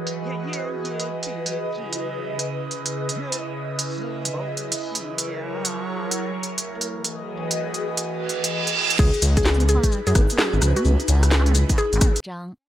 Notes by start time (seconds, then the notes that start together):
Already playing: E3 F#4 G#4 B4 D#5
0.07 closed hi-hat
0.53 closed hi-hat
0.85 closed hi-hat
1.00 closed hi-hat
1.23 closed hi-hat
1.46 closed hi-hat
1.55 C#3 E4
1.93 closed hi-hat
2.39 closed hi-hat
2.71 closed hi-hat
2.86 closed hi-hat
3.09 closed hi-hat
3.32 closed hi-hat
3.79 closed hi-hat
4.25 closed hi-hat
4.57 closed hi-hat
4.72 closed hi-hat
4.95 closed hi-hat
5.04 F#3 A#4 C#5
5.18 closed hi-hat
5.65 closed hi-hat
6.11 closed hi-hat
6.43 closed hi-hat
6.58 closed hi-hat
6.81 closed hi-hat
6.90 E3 F#4 G#4 B4 D#5
7.04 closed hi-hat
7.51 closed hi-hat
7.74 closed hi-hat
7.97 closed hi-hat
8.06 reverse cymbal
8.29 closed hi-hat
8.44 closed hi-hat
8.67 closed hi-hat
8.90 closed hi-hat
8.99 C#2 D#4 E4 G#4 B4, kick, crash, shaker
9.14 closed hi-hat, shaker
9.22 C#2, closed hi-hat, shaker
9.37 G#4, kick, closed hi-hat, shaker
9.46 snare, shaker
9.60 closed hi-hat, shaker
9.69 G#4, closed hi-hat, shaker
9.83 kick, closed hi-hat, shaker
9.92 shaker
10.07 F#2 G#4, closed hi-hat, shaker
10.15 G#1, kick, cross-stick, closed hi-hat, shaker
10.30 closed hi-hat, shaker
10.38 G#4, snare, shaker
10.53 G#1, shaker
10.62 C#2, cross-stick, closed hi-hat, shaker
10.76 F#4, closed hi-hat, shaker
10.85 C#2, shaker
11.00 closed hi-hat, shaker
11.08 C#2, closed hi-hat, shaker
11.23 cross-stick, closed hi-hat, shaker
11.31 snare, shaker
11.46 closed hi-hat, shaker
11.55 closed hi-hat, shaker
11.69 kick, closed hi-hat, shaker
11.78 G#4, shaker
11.93 G#1, closed hi-hat, shaker
12.01 kick, cross-stick, closed hi-hat, shaker
12.16 closed hi-hat, shaker